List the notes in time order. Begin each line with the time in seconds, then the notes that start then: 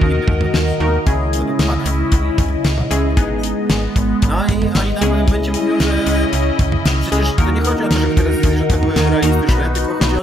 Already playing: D#3 F#4 A#4 D#5
0.01 D#2, kick
0.28 D#2, kick, mid tom
0.41 mid tom
0.54 D#2, snare
0.80 D#2 A#3 D#4 F#4 A#4
1.06 C#2 C#3 G#3 C#4 E4 G#4, kick, closed hi-hat
1.33 closed hi-hat
1.59 C#2, snare, closed hi-hat
1.85 C#2, closed hi-hat
2.12 C#2, kick, closed hi-hat
2.38 C#2, kick, closed hi-hat, mid tom
2.64 C#2, snare, closed hi-hat
2.78 mid tom
2.91 C#2 G#3 C#4 E4 G#4, closed hi-hat
3.17 G#1 G#3 B3 D#4 G#4, kick, closed hi-hat
3.43 closed hi-hat
3.70 G#1, snare, closed hi-hat
3.96 G#1, kick, closed hi-hat
4.22 G#1, kick, closed hi-hat
4.49 G#1, kick, closed hi-hat, mid tom
4.62 mid tom
4.75 G#1, snare, closed hi-hat
5.01 C#2 C#3 G#3 C#4 E4 G#4 D#5, closed hi-hat
5.28 kick, closed hi-hat
5.54 closed hi-hat
5.80 C#2, snare, closed hi-hat
6.07 C#2, closed hi-hat
6.33 C#2, closed hi-hat
6.59 C#2, kick, closed hi-hat, mid tom
6.72 mid tom
6.85 C#2, snare, closed hi-hat
7.12 C#2 G#3 C#4 E4 G#4, closed hi-hat
7.38 D#2 D#3 A#3 D#4 F#4 A#4, kick, closed hi-hat
7.65 closed hi-hat
7.91 D#2, snare, closed hi-hat
8.17 D#2, kick, closed hi-hat
8.43 D#2, kick, closed hi-hat
8.70 D#2, kick, closed hi-hat, mid tom
8.83 mid tom
8.96 D#2, snare, closed hi-hat
9.22 D#2 A#3 D#4 F#4 A#4, closed hi-hat
9.49 B1 B3 D#4 F#4 B4, kick, closed hi-hat
9.75 closed hi-hat
10.01 B1, snare, closed hi-hat